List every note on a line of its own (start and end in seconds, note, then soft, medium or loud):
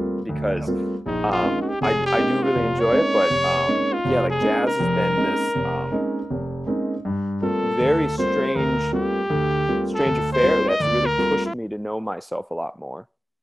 0.00 0.17 G3 medium
0.00 0.18 A3 soft
0.00 0.18 A#3 soft
0.00 0.18 C4 soft
0.00 0.18 F4 medium
0.29 0.62 D2 medium
0.67 0.93 G3 medium
0.67 0.93 A3 soft
0.67 0.93 A#3 soft
0.67 0.93 C4 soft
0.67 0.93 F4 medium
1.06 1.38 A#1 medium
1.06 1.29 D#4 medium
1.31 1.59 F4 medium
1.42 1.68 G#3 soft
1.42 1.68 A#3 soft
1.42 1.68 C4 soft
1.42 1.68 C#4 soft
1.42 1.68 D#4 medium
1.61 1.69 F#4 medium
1.68 1.80 G4 medium
1.81 2.13 F1 medium
1.81 2.04 G#4 medium
2.06 2.44 G4 medium
2.18 2.43 G#3 medium
2.18 2.44 A#3 soft
2.18 2.44 C4 soft
2.18 2.44 C#4 soft
2.18 2.44 D#4 medium
2.43 2.81 F4 medium
2.55 2.87 F1 medium
2.80 3.94 C#5 loud
2.92 3.18 G#3 soft
2.92 3.18 A#3 soft
2.92 3.18 C4 soft
2.92 3.18 C#4 soft
2.92 3.18 D#4 medium
3.30 3.62 F1 medium
3.68 3.93 G#3 soft
3.68 3.93 A#3 soft
3.68 3.93 C4 soft
3.68 3.94 C#4 soft
3.68 3.94 D#4 medium
3.93 4.29 F4 medium
4.05 4.37 F1 medium
4.30 4.65 G#4 medium
4.41 4.68 G#3 soft
4.41 4.68 A#3 soft
4.41 4.68 C4 soft
4.41 4.68 C#4 soft
4.41 4.68 D#4 medium
4.67 6.63 A#4 medium
4.80 5.12 F1 medium
4.80 5.12 F2 medium
5.17 5.43 G#3 medium
5.17 5.43 A#3 soft
5.17 5.43 C4 soft
5.17 5.43 C#4 soft
5.17 5.43 D#4 medium
5.55 5.88 F1 medium
5.92 6.18 G#3 soft
5.92 6.18 A#3 soft
5.92 6.18 C4 soft
5.92 6.18 C#4 soft
5.92 6.18 D#4 medium
6.30 6.63 F1 medium
6.67 6.93 G#3 soft
6.67 6.93 A#3 soft
6.67 6.93 C4 soft
6.67 6.93 C#4 soft
6.67 6.94 D#4 medium
7.05 7.38 G2 medium
7.42 7.68 G3 medium
7.42 7.68 A3 soft
7.42 7.69 A#3 soft
7.42 7.68 C4 soft
7.42 7.69 F4 medium
7.42 8.13 A4 medium
7.81 8.13 D2 medium
8.18 8.44 G3 soft
8.18 8.44 A3 soft
8.18 8.44 A#3 soft
8.18 8.44 C4 soft
8.18 8.44 F4 medium
8.18 8.57 C5 medium
8.56 8.88 D2 medium
8.56 8.93 A#4 medium
8.92 9.18 G3 soft
8.92 9.18 A3 soft
8.92 9.19 A#3 soft
8.92 9.19 C4 soft
8.92 9.19 F4 medium
8.92 9.89 G4 medium
9.30 9.63 D2 medium
9.30 9.63 D3 medium
9.68 9.94 G3 soft
9.68 9.94 A3 soft
9.68 9.94 A#3 soft
9.68 9.94 C4 soft
9.68 9.94 F4 medium
9.94 10.28 A4 medium
10.06 10.38 D2 medium
10.32 10.70 C5 loud
10.42 10.68 G3 soft
10.42 10.69 A3 soft
10.42 10.69 A#3 soft
10.42 10.69 C4 soft
10.42 10.69 F4 medium
10.69 10.83 D#5 medium
10.80 11.12 D2 medium
10.80 11.07 D5 loud
11.06 11.43 A#4 loud
11.18 11.43 G3 medium
11.18 11.44 A3 soft
11.18 11.44 A#3 soft
11.18 11.44 C4 soft
11.18 11.44 F4 medium
11.46 11.54 F4 medium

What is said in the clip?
because um, I, I do really enjoy it, but um, yeah, like jazz has been this um, very strange, strange affair that's really pushed me to know myself a lot more.